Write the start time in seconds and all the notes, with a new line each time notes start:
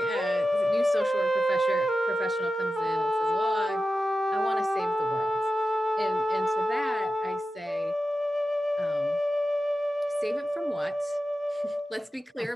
Already playing: A#4
0.22 D5
1.01 C5
1.89 A#4
2.77 A4
3.69 G4
4.79 A4
7.67 D5